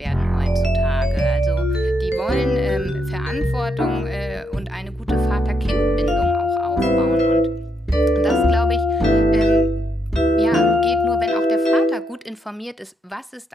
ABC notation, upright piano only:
X:1
M:4/4
L:1/8
Q:"Swing" 1/4=107
K:G
V:1 name="Upright piano"
z8 | [B,^CEG] z4 [_B,DEF] z2 | z2 [A,B,DF]3 z3 | [G,B,CE] z4 [F,B,CE] z2 |
[E,A,B,D] z4 [E,A,B,D] z2 | z8 |]